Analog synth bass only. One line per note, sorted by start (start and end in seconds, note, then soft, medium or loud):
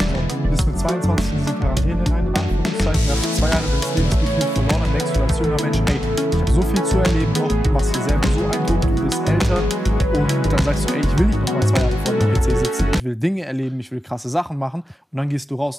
0.00 0.12 E1 loud
0.15 0.27 E1 medium
0.44 0.56 E1 medium
0.59 0.71 F#1 loud
0.74 0.85 F#1 medium
1.03 1.15 F#1 medium
1.18 1.30 F#1 loud
1.33 1.44 F#1 medium
1.62 1.74 E1 medium
1.77 1.88 F#1 loud
1.92 2.03 F#1 medium
2.21 2.32 F#1 medium
2.35 2.47 F#2 loud
2.50 2.62 F#1 medium
2.80 2.91 F#1 medium
2.94 3.06 A1 loud
3.09 3.21 A1 medium
3.38 3.50 A1 medium
3.53 3.65 A1 loud
3.67 3.79 A1 medium
3.97 4.09 E1 medium
4.12 4.24 A1 loud
4.27 4.38 A1 medium
4.56 4.68 A1 medium
4.71 4.82 A2 loud
4.85 4.97 A1 medium
5.15 5.27 A1 medium
5.29 5.41 A1 loud
5.44 5.56 A1 medium
5.73 5.85 A1 medium
5.88 6.00 A1 loud
6.03 6.15 A1 medium
6.32 6.44 E1 medium
6.47 6.59 A1 loud
6.62 6.73 A1 medium
6.91 7.03 A1 medium
7.06 7.18 A2 loud
7.21 7.32 A1 medium
7.50 7.62 A1 medium
7.65 7.77 G#1 loud
7.80 7.91 G#1 medium
8.09 8.21 G#1 medium
8.24 8.35 G#1 loud
8.38 8.50 G#1 medium
8.68 8.80 F#1 medium
8.82 8.94 G#1 loud
8.97 9.09 G#1 medium
9.27 9.38 G#1 medium
9.41 9.53 G#2 loud
9.56 9.68 G#1 medium
9.85 9.97 G#1 medium
10.00 10.12 G#1 loud
10.15 10.27 G#1 medium
10.44 10.56 G#1 medium
10.59 10.71 G#1 loud
10.74 10.85 G#1 medium
11.03 11.15 F#1 medium
11.18 11.29 G#1 loud
11.32 11.44 G#1 medium
11.62 11.74 G#2 medium
11.77 11.88 G#1 loud
11.91 12.03 G#1 medium
12.20 12.32 G#2 medium
12.35 12.47 F#1 loud
12.50 12.62 F#1 medium
12.79 12.91 F#1 medium
12.94 13.00 F#1 loud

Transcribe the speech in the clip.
So, du bist mit 22 in diese Quarantäne rein, in Anführungszeichen, da hast du zwei Jahre deines Lebens gefühlt verloren, dann denkst du als junger Mensch, ey, ich habe so viel zu erleben noch, du machst dir selber so einen Druck, du wirst älter und dann sagst du, ey, ich will nicht noch mal zwei Jahre vor dem PC sitzen, ich will Dinge erleben, ich will krasse Sachen machen und dann gehst du raus